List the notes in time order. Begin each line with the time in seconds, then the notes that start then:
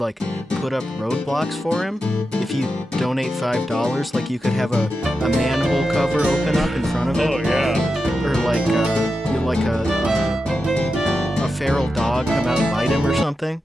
0.20 G2 D3 F3 A#3 D4 G4
0.50 G2 D3 F3 A#3 D4 G4
0.80 D3 F3 C4 D4 A4
1.10 D3 F3 C4 D4 A4
1.27 C4 D4 A4
1.41 E3 A#3 D4 G4
1.71 E3 A#3 D4 G4
2.01 A2 D3 G3 D4 E4 A4
2.31 A2 D3 G3 D4 E4 A4
2.49 G3 D4 E4 A4
2.61 G2 D3 F3 A#3 D4 G4
2.92 G2 D3 F3 A#3 D4 G4
3.22 D3 F3 C4 D4 A4
3.53 D3 F3 C4 D4 A4
3.70 C4 D4 A4
3.83 E3 A#3 D4 G4
4.13 E3 A#3 D4 G4
4.43 A2 D3 G3 D4 E4 A4
4.72 A2 D3 G3 D4 E4 A4
4.90 G3 D4 E4 A4
5.02 D2 D3 F3 C4 D4 F4 A4 D5
5.21 E4 C5
5.32 D3 F3 C4 D4 A4 E5
5.51 F4 D5
5.62 A1 D3 F3 C4 D4 F4 A4 C5
5.93 D3 F3 C4 D4 A4
6.10 C4 D4 A4
6.19 A#1 D4
6.23 D3 F3 A#3 D4 F4 A#4 C5
6.43 D4 A#4
6.53 C2 D3 F3 A#3 D4 A#4
6.83 A#1 D3 F3 A#3 D4 A#4
7.14 A1 D3 F3 A#3 D4 A#4
7.32 A#3 D4 A#4
7.44 G1 D3 F3 A#3 D4 F4 G4 D5
7.63 E4 C5
7.75 D3 F3 A#3 D4 G4 E5
7.94 F4 D5
8.04 C2 D3 F3 A#3 D4 G4 A#4
8.34 A#1 D3 F3 A#3 D4 G4
8.53 A#3 D4 E4 G4 C5
8.64 A1 C#3 E3 A3 C#4 E4 A4 C#5
8.84 A4 E5
8.95 C#3 E3 A3 C#4 A4
9.25 E1 C#3 E3 A3 C#4 A4
9.54 C#3 E3 A3 C#4 A4
9.73 A3 C#4 A4
9.84 C2 C3 E3 D4 G4
9.89 D5
10.05 G4 E5
10.15 C3 E3 D4 G4
10.45 G1 C3 E3 D4 E4 G4 C5
10.64 E4 C5
10.76 C3 E3 D4 G4
10.93 E3 D4 F4 G4 D5
11.05 G1 D3 F3 A#3 D4 G4
11.36 D3 F3 A#3 D4 G4
11.66 D2 D3 F3 A#3 D4 G4
11.97 D3 F3 A#3 D4 G4
12.14 A#3 D4 G4
12.26 A1 C#3 E3 A3 C#4 A4 E5
12.44 E4
12.48 C#5
12.56 C#3 E3 A3 C#4 A4 E5
12.74 F4 D5
12.86 E1 C#3 E3 A3 C#4 E4 A4
12.90 C#5
13.04 E4 C#5
13.17 C#3 E3 A3 C#4 A4